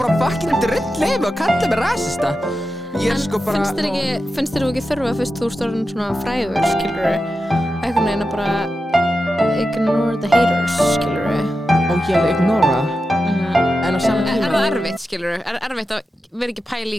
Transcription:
0.08 0.53 E1 medium
0.08 0.53 E2 medium
0.08 0.54 E5 medium
0.53 0.97 G3 soft
0.53 0.97 C4 soft
0.53 0.98 G4 medium
0.53 1.01 A5 loud
1.01 1.45 G3 soft
1.01 1.44 C4 soft
1.01 1.45 G4 soft
1.01 1.48 G5 medium
1.48 1.94 F1 medium
1.48 1.94 F2 medium
1.48 2.19 F5 loud
1.95 2.41 F3 soft
1.95 2.41 C4 soft
1.95 2.41 A4 medium
2.19 2.44 D5 medium
2.43 2.92 F3 soft
2.43 2.92 C4 soft
2.43 2.92 A4 medium
2.43 2.95 C5 medium
2.95 3.47 G1 medium
2.95 3.47 G2 medium
2.95 5.84 B4 medium
3.49 3.98 D3 soft
3.49 3.98 G3 soft
3.49 3.98 G4 soft
4.02 4.49 D3 soft
4.02 4.50 G3 soft
4.02 4.50 G4 soft
4.52 5.03 D1 soft
4.52 5.03 D2 medium
5.05 5.54 D3 soft
5.05 5.54 G3 soft
5.05 5.55 G4 soft
5.58 6.05 D3 soft
5.58 6.05 G3 soft
5.58 6.05 G4 soft
6.09 6.55 C2 medium
6.56 7.01 E3 medium
6.56 7.01 G3 medium
6.56 7.01 G4 medium
6.56 6.63 G5 loud
6.63 6.70 F5 medium
6.69 7.04 G5 loud
7.04 7.47 E3 medium
7.04 7.48 G3 medium
7.04 7.48 G4 medium
7.04 7.51 E5 medium
7.50 7.96 E2 medium
7.50 7.97 G5 loud
7.96 8.42 E3 medium
7.96 8.42 C4 medium
7.96 8.43 G4 medium
7.96 8.46 A5 loud
8.45 8.90 E3 medium
8.45 8.90 C4 medium
8.45 8.90 G4 medium
8.45 8.93 G5 loud
8.94 9.38 F2 medium
8.94 9.28 F5 loud
9.27 9.39 D5 medium
9.38 9.83 D3 medium
9.38 9.83 A3 medium
9.38 9.83 A4 medium
9.38 9.86 E5 loud
9.87 10.29 D3 medium
9.87 10.29 A3 medium
9.87 10.29 A4 medium
9.87 10.33 D5 medium
10.32 10.77 F2 medium
10.32 10.78 F5 loud
10.78 11.21 D3 medium
10.78 11.21 A3 medium
10.78 11.22 A4 medium
10.78 11.71 D5 loud
11.25 11.67 D3 medium
11.25 11.67 A3 medium
11.25 11.67 A4 medium
11.69 12.14 E2 medium
11.69 12.15 G5 loud
12.14 12.59 E3 medium
12.14 12.59 C4 medium
12.14 12.59 G4 medium
12.14 12.62 E5 loud
12.62 13.06 E3 medium
12.62 13.06 C4 medium
12.62 13.06 G4 medium
12.62 13.09 A5 loud
13.10 13.54 F2 medium
13.10 13.55 G5 loud
13.55 14.00 C3 medium
13.55 14.00 C4 medium
13.55 14.00 A4 medium
13.55 14.03 F5 loud
14.03 14.50 C3 medium
14.03 14.50 C4 medium
14.03 14.50 A4 medium
14.03 14.51 E5 loud
14.53 14.89 G3 medium
14.53 14.94 B3 soft
14.53 14.94 G4 medium
14.53 14.97 E5 loud

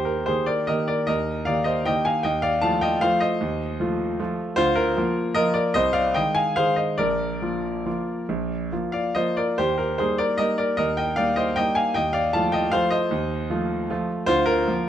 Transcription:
0.00 0.26 D#2 medium
0.00 0.06 G4 medium
0.00 0.26 C5 loud
0.05 0.26 G4 medium
0.05 0.27 A#4 medium
0.26 0.65 D#3 soft
0.26 0.65 A#3 soft
0.26 0.65 G4 medium
0.26 0.47 G#4 medium
0.26 0.47 C5 medium
0.46 0.67 A#4 medium
0.46 0.68 D5 medium
0.67 1.05 D#3 medium
0.67 1.06 A#3 medium
0.67 1.06 G4 medium
0.67 0.87 A#4 medium
0.67 0.89 D#5 loud
0.88 1.07 A#4 medium
0.88 1.08 D5 medium
1.07 1.46 D#2 medium
1.07 1.44 A#4 medium
1.07 1.46 D#5 loud
1.45 1.83 D#3 medium
1.45 1.83 A#3 soft
1.45 1.83 G4 medium
1.45 1.65 D5 medium
1.45 1.66 F5 loud
1.64 1.85 C5 medium
1.64 1.85 D#5 loud
1.85 2.21 D#3 medium
1.85 2.21 A#3 medium
1.85 2.21 G4 medium
1.85 2.04 D#5 medium
1.85 2.05 G5 loud
2.05 2.23 F5 medium
2.05 2.24 G#5 loud
2.23 2.62 D#2 medium
2.23 2.42 D#5 medium
2.23 2.43 G5 loud
2.42 2.61 D5 medium
2.42 2.62 F5 loud
2.62 2.99 F3 medium
2.62 2.99 A3 medium
2.62 2.99 F4 medium
2.62 2.81 F5 medium
2.62 2.82 A5 loud
2.81 3.01 D#5 medium
2.81 3.02 G5 loud
3.01 3.37 F3 medium
3.01 3.37 A3 medium
3.01 3.37 F4 medium
3.01 3.20 C5 medium
3.01 3.21 F5 loud
3.20 4.35 C5 medium
3.20 4.38 D#5 loud
3.41 3.78 D#2 medium
3.80 4.16 F3 medium
3.80 4.16 A3 medium
3.80 4.16 F4 medium
4.19 4.54 F3 medium
4.19 4.54 A3 medium
4.19 4.55 F4 medium
4.56 4.95 D2 medium
4.56 4.75 F4 loud
4.56 4.76 C5 loud
4.76 4.96 F4 medium
4.76 5.34 A#4 loud
4.97 5.32 F3 medium
4.97 5.33 A#3 medium
4.97 5.33 F4 medium
5.34 5.71 F3 medium
5.34 5.72 A#3 medium
5.34 5.72 F4 medium
5.34 5.54 A#4 loud
5.34 5.55 D#5 loud
5.54 5.73 A#4 medium
5.54 5.74 D5 medium
5.74 6.14 C2 medium
5.74 5.93 C5 loud
5.74 5.94 D#5 loud
5.93 6.13 D5 medium
5.93 6.14 F5 loud
6.14 6.54 D#3 medium
6.14 6.54 G#3 medium
6.14 6.54 G#4 medium
6.14 6.35 D#5 medium
6.14 6.36 G5 loud
6.35 6.54 F5 medium
6.35 6.57 G#5 loud
6.56 6.95 D#3 medium
6.56 6.96 G#3 medium
6.56 6.96 G#4 medium
6.56 6.76 C5 loud
6.56 6.78 F5 loud
6.76 6.97 C5 medium
6.76 6.98 D#5 medium
6.98 7.40 A#1 medium
6.98 8.89 A#4 medium
6.98 8.92 D5 loud
7.42 7.82 F3 soft
7.42 7.82 A#3 medium
7.42 7.82 F4 soft
7.86 8.25 F3 soft
7.86 8.25 A#3 medium
7.86 8.25 F4 medium
8.29 8.70 A#1 medium
8.72 9.13 F3 soft
8.72 9.13 A#3 soft
8.72 9.13 F4 medium
8.92 9.15 D5 medium
8.92 9.16 F5 medium
9.15 9.56 F3 soft
9.15 9.56 A#3 soft
9.15 9.56 F4 medium
9.15 9.37 C5 medium
9.15 9.38 D#5 loud
9.37 9.58 A#4 medium
9.37 9.59 D5 medium
9.58 9.99 D#2 medium
9.58 9.77 G4 medium
9.58 9.79 C5 loud
9.78 9.98 G4 medium
9.78 9.99 A#4 medium
9.98 10.36 G3 medium
9.98 10.36 A#3 soft
9.98 10.36 D#4 medium
9.98 10.18 G#4 medium
9.98 10.19 C5 medium
10.18 10.37 A#4 medium
10.18 10.39 D5 loud
10.38 10.74 G3 medium
10.38 10.75 A#3 medium
10.38 10.75 D#4 medium
10.38 10.58 A#4 medium
10.38 10.58 D#5 loud
10.58 10.77 A#4 medium
10.58 10.78 D5 medium
10.77 11.16 D#2 medium
10.77 10.96 A#4 medium
10.77 10.97 D#5 loud
10.97 11.16 D#5 medium
10.97 11.17 G5 loud
11.16 11.53 G3 soft
11.16 11.54 A#3 medium
11.16 11.54 D#4 medium
11.16 11.36 D5 medium
11.16 11.37 F5 loud
11.36 11.56 C5 medium
11.36 11.55 D#5 loud
11.56 11.92 G3 medium
11.56 11.92 A#3 medium
11.56 11.93 D#4 medium
11.56 11.75 D#5 medium
11.56 11.76 G5 loud
11.75 11.94 F5 medium
11.75 11.95 G#5 loud
11.94 12.34 D#2 medium
11.94 12.14 D#5 loud
11.94 12.14 G5 loud
12.13 12.33 D5 medium
12.13 12.33 F5 loud
12.33 12.70 F3 medium
12.33 12.70 A3 medium
12.33 12.70 F4 medium
12.33 12.52 F5 medium
12.33 12.53 A5 loud
12.52 12.72 D#5 medium
12.52 12.72 G5 loud
12.72 13.08 F3 medium
12.72 13.08 A3 medium
12.72 13.08 F4 medium
12.72 12.90 C5 loud
12.72 12.92 F5 loud
12.91 14.05 C5 medium
12.91 14.08 D#5 loud
13.11 13.49 D#2 medium
13.50 13.86 F3 medium
13.50 13.86 A3 medium
13.50 13.86 F4 medium
13.90 14.25 F3 medium
13.90 14.25 A3 medium
13.90 14.25 F4 medium
14.26 14.66 D2 medium
14.26 14.45 F4 loud
14.26 14.46 C5 loud
14.46 14.67 F4 medium
14.46 14.88 A#4 loud
14.68 14.88 F3 medium
14.68 14.88 A#3 medium
14.68 14.88 F4 medium

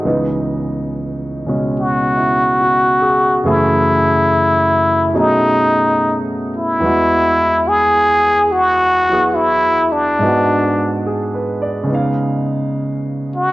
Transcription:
0.05 3.44 C#2 soft
0.05 1.45 C#3 soft
0.05 3.43 E3 soft
0.05 3.45 B3 soft
0.05 3.45 D#4 soft
1.46 3.45 B2 soft
1.46 3.43 C#3 soft
1.46 3.45 G#3 soft
1.46 3.45 C#4 soft
1.80 3.48 F#4 medium
2.17 2.77 E4 soft
2.61 3.27 F#4 soft
3.02 3.45 G#4 soft
3.44 5.12 F#2 soft
3.44 5.13 C#3 soft
3.44 5.13 E3 soft
3.44 5.13 A3 soft
3.44 5.17 E4 medium
3.44 5.13 G#4 medium
5.14 6.82 B2 soft
5.14 6.81 F#3 soft
5.14 6.82 A3 soft
5.14 6.82 C#4 soft
5.14 6.19 D#4 medium
5.14 6.82 G#4 soft
5.14 6.82 D#5 soft
6.56 7.70 E4 medium
6.80 10.18 E2 soft
6.80 10.19 E3 soft
6.80 10.19 G#3 soft
6.85 10.21 F#4 soft
7.68 8.53 G#4 medium
8.52 9.36 F#4 medium
9.09 10.20 F#3 soft
9.09 10.20 B3 soft
9.09 10.21 E4 soft
9.09 10.22 G#4 soft
9.35 9.94 E4 medium
9.92 11.04 D4 medium
10.19 11.88 G#2 soft
10.19 11.85 G#3 soft
10.19 11.87 B3 soft
10.23 11.90 D4 soft
10.23 11.91 F#4 soft
11.06 11.58 G#4 soft
11.34 11.77 B4 soft
11.62 12.05 D5 soft
11.83 13.53 C#3 soft
11.83 13.53 G#3 soft
11.89 13.53 B3 soft
11.89 13.53 D#4 soft
11.94 13.53 F5 soft
13.36 13.53 F#4 medium

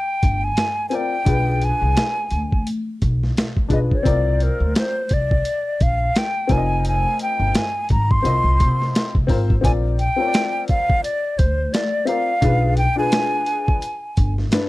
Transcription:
0.00 0.46 G5 medium
0.23 0.50 G1 medium
0.23 kick medium
0.23 closed hi-hat medium
0.44 0.87 G#5 loud
0.57 snare loud
0.57 closed hi-hat medium
0.89 1.14 C4 medium
0.89 1.15 F4 medium
0.89 0.97 G#5 medium
0.89 closed hi-hat medium
0.93 1.15 A#4 medium
0.93 1.16 D5 medium
0.93 1.66 G5 loud
1.25 1.69 B1 loud
1.25 2.12 D4 medium
1.25 2.13 F4 medium
1.25 2.14 G#4 medium
1.25 kick loud
1.25 closed hi-hat medium
1.29 2.14 B4 medium
1.62 2.67 G#5 loud
1.62 closed hi-hat medium
1.82 1.93 C2 medium
1.97 snare loud
1.97 closed hi-hat medium
2.31 2.58 D2 medium
2.31 closed hi-hat medium
2.52 kick medium
2.67 closed hi-hat medium
3.02 3.29 B1 medium
3.02 kick medium
3.02 closed hi-hat medium
3.23 snare soft
3.37 snare loud
3.37 closed hi-hat medium
3.57 kick medium
3.68 3.86 B1 medium
3.68 3.93 D4 medium
3.68 3.93 F4 medium
3.68 3.94 G#4 medium
3.68 3.95 B4 medium
3.68 kick medium
3.68 closed hi-hat medium
3.73 3.79 D#5 medium
3.91 4.45 D5 medium
3.91 kick medium
4.03 4.48 C2 medium
4.03 4.91 C4 medium
4.03 4.92 F4 medium
4.03 4.92 A#4 medium
4.03 kick loud
4.03 closed hi-hat medium
4.07 4.93 D5 medium
4.40 4.77 A#4 medium
4.40 closed hi-hat medium
4.60 4.72 D2 medium
4.75 5.15 C5 medium
4.75 snare loud
4.75 closed hi-hat medium
5.09 5.38 C2 medium
5.09 kick loud
5.09 closed hi-hat medium
5.13 5.84 D5 medium
5.31 kick medium
5.45 closed hi-hat medium
5.81 6.08 A#1 medium
5.81 6.19 F5 medium
5.81 kick medium
5.81 closed hi-hat medium
6.16 6.54 G5 medium
6.16 snare loud
6.16 closed hi-hat medium
6.47 7.04 F1 medium
6.47 7.61 C4 medium
6.47 7.62 F4 medium
6.47 7.63 A#4 medium
6.47 6.58 D5 medium
6.47 kick loud
6.47 closed hi-hat medium
6.52 6.86 G#5 medium
6.58 7.66 D#5 medium
6.85 7.19 G#5 loud
6.85 closed hi-hat medium
7.19 7.59 G5 loud
7.19 closed hi-hat medium
7.40 7.51 G1 medium
7.55 7.91 G#5 medium
7.55 snare loud
7.55 closed hi-hat medium
7.89 8.17 G#1 medium
7.89 8.13 A#5 loud
7.89 kick medium
7.89 closed hi-hat medium
8.11 9.15 C6 loud
8.11 kick medium
8.22 8.40 C2 medium
8.22 9.09 C4 medium
8.22 9.10 F4 medium
8.22 9.10 A#4 medium
8.22 9.11 D#5 medium
8.22 closed hi-hat loud
8.44 8.62 C2 medium
8.60 8.87 C3 loud
8.60 kick medium
8.60 closed hi-hat medium
8.82 snare soft
8.95 snare loud
8.95 closed hi-hat medium
9.15 9.26 C2 medium
9.15 kick medium
9.27 9.56 G#1 medium
9.27 9.51 C4 medium
9.27 9.52 F4 medium
9.27 9.52 A#4 medium
9.27 9.53 C5 medium
9.27 kick medium
9.27 open hi-hat soft
9.50 kick medium
9.61 10.06 A#1 medium
9.61 9.94 C4 medium
9.61 9.95 F4 medium
9.61 9.96 A#4 medium
9.61 9.96 D5 medium
9.61 9.72 G#5 loud
9.61 kick loud
9.61 closed hi-hat medium
9.99 10.65 G5 loud
9.99 closed hi-hat medium
10.16 11.00 C4 medium
10.16 11.00 F4 medium
10.16 11.01 A#4 medium
10.20 10.25 C#5 medium
10.27 11.05 D5 medium
10.34 snare loud
10.34 closed hi-hat loud
10.68 11.01 F5 medium
10.68 kick medium
10.68 closed hi-hat medium
10.90 kick medium
11.04 11.40 D5 loud
11.04 closed hi-hat loud
11.38 11.66 D2 medium
11.38 11.75 C5 medium
11.38 kick medium
11.38 closed hi-hat medium
11.73 12.08 D5 medium
11.73 snare loud
11.73 closed hi-hat loud
12.05 12.30 C4 medium
12.05 12.31 F4 medium
12.05 12.31 A#4 medium
12.05 12.77 F5 loud
12.05 closed hi-hat medium
12.09 12.32 D5 medium
12.41 12.85 B1 loud
12.41 12.74 D4 medium
12.41 12.75 F4 medium
12.41 12.75 G#4 medium
12.41 12.76 B4 medium
12.41 kick loud
12.41 closed hi-hat medium
12.77 12.96 G5 loud
12.77 closed hi-hat medium
12.96 13.79 D4 medium
12.96 13.79 F4 medium
12.96 13.80 G#4 medium
12.96 13.81 B4 medium
12.96 14.34 G#5 loud
13.12 snare loud
13.12 closed hi-hat loud
13.46 closed hi-hat medium
13.68 kick medium
13.82 closed hi-hat loud
14.17 14.44 G1 medium
14.17 kick medium
14.17 closed hi-hat medium
14.38 snare soft
14.52 14.69 D4 medium
14.52 14.69 B4 medium
14.52 snare loud
14.52 closed hi-hat loud

